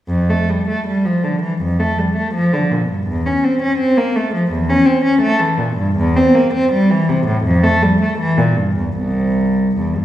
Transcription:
0, 0, Header, 1, 2, 480
1, 0, Start_track
1, 0, Key_signature, -1, "major"
1, 0, Tempo, 785340
1, 54, Time_signature, 4, 2, 24, 8
1, 531, Tempo, 742574
1, 1491, Tempo, 713436
1, 3411, Tempo, 744417
1, 5331, Tempo, 789474
1, 6463, End_track
2, 0, Start_track
2, 0, Title_t, "Cello"
2, 0, Program_c, 0, 42
2, 50, Note_on_c, 0, 41, 74
2, 175, Note_off_c, 0, 41, 0
2, 183, Note_on_c, 0, 57, 60
2, 302, Note_off_c, 0, 57, 0
2, 304, Note_on_c, 0, 55, 54
2, 418, Note_on_c, 0, 57, 61
2, 419, Note_off_c, 0, 55, 0
2, 529, Note_off_c, 0, 57, 0
2, 532, Note_on_c, 0, 55, 64
2, 649, Note_off_c, 0, 55, 0
2, 650, Note_on_c, 0, 53, 61
2, 770, Note_on_c, 0, 50, 58
2, 771, Note_off_c, 0, 53, 0
2, 889, Note_on_c, 0, 52, 59
2, 891, Note_off_c, 0, 50, 0
2, 1009, Note_off_c, 0, 52, 0
2, 1016, Note_on_c, 0, 41, 64
2, 1132, Note_on_c, 0, 57, 65
2, 1133, Note_off_c, 0, 41, 0
2, 1253, Note_off_c, 0, 57, 0
2, 1255, Note_on_c, 0, 55, 56
2, 1367, Note_on_c, 0, 57, 57
2, 1373, Note_off_c, 0, 55, 0
2, 1483, Note_on_c, 0, 53, 78
2, 1485, Note_off_c, 0, 57, 0
2, 1605, Note_off_c, 0, 53, 0
2, 1610, Note_on_c, 0, 50, 66
2, 1732, Note_off_c, 0, 50, 0
2, 1732, Note_on_c, 0, 46, 60
2, 1853, Note_on_c, 0, 43, 54
2, 1854, Note_off_c, 0, 46, 0
2, 1972, Note_off_c, 0, 43, 0
2, 1975, Note_on_c, 0, 40, 74
2, 2093, Note_off_c, 0, 40, 0
2, 2101, Note_on_c, 0, 61, 62
2, 2218, Note_off_c, 0, 61, 0
2, 2223, Note_on_c, 0, 60, 61
2, 2340, Note_off_c, 0, 60, 0
2, 2344, Note_on_c, 0, 61, 69
2, 2452, Note_on_c, 0, 60, 75
2, 2459, Note_off_c, 0, 61, 0
2, 2573, Note_off_c, 0, 60, 0
2, 2581, Note_on_c, 0, 58, 69
2, 2701, Note_off_c, 0, 58, 0
2, 2705, Note_on_c, 0, 57, 72
2, 2822, Note_off_c, 0, 57, 0
2, 2826, Note_on_c, 0, 53, 65
2, 2940, Note_off_c, 0, 53, 0
2, 2945, Note_on_c, 0, 40, 64
2, 3058, Note_off_c, 0, 40, 0
2, 3066, Note_on_c, 0, 61, 77
2, 3177, Note_on_c, 0, 60, 68
2, 3180, Note_off_c, 0, 61, 0
2, 3294, Note_off_c, 0, 60, 0
2, 3301, Note_on_c, 0, 61, 67
2, 3413, Note_off_c, 0, 61, 0
2, 3417, Note_on_c, 0, 57, 92
2, 3527, Note_off_c, 0, 57, 0
2, 3531, Note_on_c, 0, 52, 78
2, 3648, Note_off_c, 0, 52, 0
2, 3649, Note_on_c, 0, 46, 69
2, 3771, Note_off_c, 0, 46, 0
2, 3772, Note_on_c, 0, 43, 69
2, 3894, Note_off_c, 0, 43, 0
2, 3898, Note_on_c, 0, 40, 94
2, 4020, Note_off_c, 0, 40, 0
2, 4028, Note_on_c, 0, 60, 77
2, 4146, Note_off_c, 0, 60, 0
2, 4147, Note_on_c, 0, 58, 72
2, 4264, Note_off_c, 0, 58, 0
2, 4269, Note_on_c, 0, 60, 79
2, 4382, Note_off_c, 0, 60, 0
2, 4386, Note_on_c, 0, 55, 87
2, 4500, Note_off_c, 0, 55, 0
2, 4504, Note_on_c, 0, 52, 83
2, 4621, Note_off_c, 0, 52, 0
2, 4622, Note_on_c, 0, 48, 77
2, 4738, Note_on_c, 0, 45, 70
2, 4739, Note_off_c, 0, 48, 0
2, 4851, Note_on_c, 0, 41, 88
2, 4853, Note_off_c, 0, 45, 0
2, 4969, Note_off_c, 0, 41, 0
2, 4978, Note_on_c, 0, 57, 86
2, 5093, Note_off_c, 0, 57, 0
2, 5099, Note_on_c, 0, 55, 76
2, 5213, Note_off_c, 0, 55, 0
2, 5220, Note_on_c, 0, 57, 71
2, 5332, Note_on_c, 0, 52, 92
2, 5333, Note_off_c, 0, 57, 0
2, 5445, Note_off_c, 0, 52, 0
2, 5448, Note_on_c, 0, 46, 78
2, 5563, Note_on_c, 0, 43, 70
2, 5564, Note_off_c, 0, 46, 0
2, 5682, Note_off_c, 0, 43, 0
2, 5685, Note_on_c, 0, 40, 59
2, 5802, Note_off_c, 0, 40, 0
2, 5811, Note_on_c, 0, 36, 80
2, 6284, Note_off_c, 0, 36, 0
2, 6293, Note_on_c, 0, 40, 67
2, 6409, Note_off_c, 0, 40, 0
2, 6415, Note_on_c, 0, 43, 59
2, 6463, Note_off_c, 0, 43, 0
2, 6463, End_track
0, 0, End_of_file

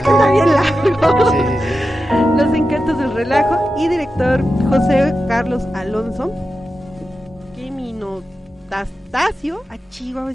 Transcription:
0, 0, Header, 1, 2, 480
1, 0, Start_track
1, 0, Tempo, 983607
1, 27, Time_signature, 4, 2, 24, 8
1, 507, Tempo, 1067616
1, 987, Tempo, 1212121
1, 1467, Tempo, 1392111
1, 2427, Tempo, 1411765
1, 3851, End_track
2, 0, Start_track
2, 0, Title_t, "Grand piano"
2, 0, Program_c, 0, 0
2, 0, Control_c, 0, 64, 127
2, 25, Note_on_c, 0, 85, 87
2, 29, Note_on_c, 0, 32, 52
2, 31, Note_on_c, 0, 73, 67
2, 34, Note_on_c, 0, 80, 69
2, 39, Control_c, 0, 64, 0
2, 140, Control_c, 0, 64, 127
2, 489, Note_off_c, 0, 73, 0
2, 491, Note_off_c, 0, 80, 0
2, 504, Note_on_c, 0, 83, 86
2, 506, Note_off_c, 0, 85, 0
2, 508, Note_on_c, 0, 78, 59
2, 510, Note_on_c, 0, 39, 39
2, 511, Note_on_c, 0, 71, 61
2, 969, Note_off_c, 0, 78, 0
2, 971, Note_off_c, 0, 71, 0
2, 983, Note_on_c, 0, 82, 80
2, 985, Note_off_c, 0, 83, 0
2, 988, Note_on_c, 0, 70, 61
2, 989, Note_on_c, 0, 54, 36
2, 989, Note_on_c, 0, 58, 38
2, 989, Note_on_c, 0, 76, 61
2, 991, Note_on_c, 0, 59, 36
2, 993, Note_on_c, 0, 63, 39
2, 1268, Note_off_c, 0, 39, 0
2, 1452, Note_off_c, 0, 70, 0
2, 1452, Note_off_c, 0, 76, 0
2, 1465, Note_off_c, 0, 82, 0
2, 1467, Note_on_c, 0, 80, 70
2, 1471, Note_on_c, 0, 68, 50
2, 1471, Note_on_c, 0, 75, 54
2, 1755, Note_on_c, 0, 30, 39
2, 1789, Note_on_c, 0, 37, 34
2, 1817, Note_off_c, 0, 54, 0
2, 1822, Note_on_c, 0, 54, 32
2, 1854, Note_on_c, 0, 56, 33
2, 1880, Note_off_c, 0, 58, 0
2, 1885, Note_on_c, 0, 58, 34
2, 1921, Note_on_c, 0, 61, 34
2, 1937, Note_off_c, 0, 32, 0
2, 1938, Note_off_c, 0, 59, 0
2, 1938, Note_off_c, 0, 68, 0
2, 1938, Note_off_c, 0, 75, 0
2, 1939, Note_off_c, 0, 63, 0
2, 1950, Note_off_c, 0, 80, 0
2, 1950, Note_on_c, 0, 78, 50
2, 1959, Control_c, 0, 64, 0
2, 2059, Control_c, 0, 64, 127
2, 3249, Note_off_c, 0, 30, 0
2, 3282, Note_off_c, 0, 37, 0
2, 3315, Note_off_c, 0, 54, 0
2, 3346, Note_off_c, 0, 56, 0
2, 3378, Note_off_c, 0, 58, 0
2, 3413, Note_off_c, 0, 61, 0
2, 3442, Note_off_c, 0, 78, 0
2, 3851, End_track
0, 0, End_of_file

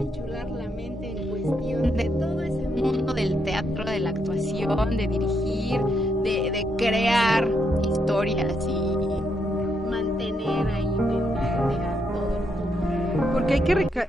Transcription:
0, 0, Header, 1, 6, 480
1, 0, Start_track
1, 0, Tempo, 731707
1, 1206, Time_signature, 4, 2, 24, 8
1, 9110, End_track
2, 0, Start_track
2, 0, Title_t, "Synth texture"
2, 0, Program_c, 0, 99
2, 0, Note_on_c, 0, 63, 76
2, 0, Note_on_c, 0, 75, 77
2, 9110, Note_off_c, 0, 63, 0
2, 9110, Note_off_c, 0, 75, 0
2, 9110, End_track
3, 0, Start_track
3, 0, Title_t, "Ambient pad"
3, 0, Program_c, 1, 92
3, 0, Note_on_c, 1, 55, 82
3, 0, Note_on_c, 1, 67, 85
3, 6961, Note_off_c, 1, 67, 0
3, 6968, Note_on_c, 1, 53, 85
3, 6969, Note_on_c, 1, 67, 84
3, 6974, Note_off_c, 1, 55, 0
3, 9110, Note_off_c, 1, 53, 0
3, 9110, Note_off_c, 1, 67, 0
3, 9110, End_track
4, 0, Start_track
4, 0, Title_t, "Tine electric piano"
4, 0, Program_c, 2, 4
4, 944, Note_on_c, 2, 51, 70
4, 969, Note_on_c, 2, 61, 65
4, 995, Note_on_c, 2, 72, 72
4, 1775, Note_off_c, 2, 51, 0
4, 1788, Note_off_c, 2, 61, 0
4, 1797, Note_on_c, 2, 51, 64
4, 1801, Note_off_c, 2, 72, 0
4, 1824, Note_on_c, 2, 61, 55
4, 1847, Note_on_c, 2, 67, 68
4, 2976, Note_off_c, 2, 51, 0
4, 2990, Note_off_c, 2, 61, 0
4, 3001, Note_off_c, 2, 67, 0
4, 3009, Note_on_c, 2, 51, 74
4, 3021, Note_on_c, 2, 61, 73
4, 3033, Note_on_c, 2, 67, 84
4, 3108, Note_off_c, 2, 51, 0
4, 3114, Note_off_c, 2, 61, 0
4, 3121, Note_off_c, 2, 67, 0
4, 3729, Note_on_c, 2, 49, 74
4, 3742, Note_on_c, 2, 60, 70
4, 3754, Note_on_c, 2, 68, 88
4, 3828, Note_off_c, 2, 49, 0
4, 3835, Note_off_c, 2, 60, 0
4, 3841, Note_off_c, 2, 68, 0
4, 4784, Note_on_c, 2, 51, 69
4, 4808, Note_on_c, 2, 61, 68
4, 4833, Note_on_c, 2, 72, 76
4, 5615, Note_off_c, 2, 51, 0
4, 5628, Note_off_c, 2, 61, 0
4, 5640, Note_off_c, 2, 72, 0
4, 6849, Note_on_c, 2, 51, 76
4, 6861, Note_on_c, 2, 61, 66
4, 6873, Note_on_c, 2, 67, 82
4, 6949, Note_off_c, 2, 51, 0
4, 6954, Note_off_c, 2, 61, 0
4, 6960, Note_off_c, 2, 67, 0
4, 7570, Note_on_c, 2, 49, 75
4, 7582, Note_on_c, 2, 60, 68
4, 7595, Note_on_c, 2, 68, 86
4, 7669, Note_off_c, 2, 49, 0
4, 7675, Note_off_c, 2, 60, 0
4, 7681, Note_off_c, 2, 68, 0
4, 8622, Note_on_c, 2, 51, 70
4, 8648, Note_on_c, 2, 61, 68
4, 8672, Note_on_c, 2, 72, 82
4, 9110, Note_off_c, 2, 51, 0
4, 9110, Note_off_c, 2, 61, 0
4, 9110, Note_off_c, 2, 72, 0
4, 9110, End_track
5, 0, Start_track
5, 0, Title_t, "Nylon-string guitar"
5, 0, Program_c, 3, 24
5, 7207, Note_on_c, 3, 58, 89
5, 7425, Note_off_c, 3, 58, 0
5, 7448, Note_on_c, 3, 53, 83
5, 7906, Note_off_c, 3, 53, 0
5, 7926, Note_on_c, 3, 56, 67
5, 8156, Note_off_c, 3, 56, 0
5, 8409, Note_on_c, 3, 65, 70
5, 8555, Note_off_c, 3, 65, 0
5, 8648, Note_on_c, 3, 58, 67
5, 8887, Note_off_c, 3, 58, 0
5, 9110, End_track
6, 0, Start_track
6, 0, Title_t, "Upright bass"
6, 0, Program_c, 4, 32
6, 0, Note_on_c, 4, 34, 73
6, 1186, Note_off_c, 4, 34, 0
6, 1208, Note_on_c, 4, 39, 72
6, 3106, Note_off_c, 4, 39, 0
6, 3125, Note_on_c, 4, 34, 69
6, 5024, Note_off_c, 4, 34, 0
6, 5047, Note_on_c, 4, 39, 72
6, 6945, Note_off_c, 4, 39, 0
6, 6969, Note_on_c, 4, 34, 77
6, 8866, Note_off_c, 4, 34, 0
6, 8888, Note_on_c, 4, 39, 79
6, 9110, Note_off_c, 4, 39, 0
6, 9110, End_track
0, 0, End_of_file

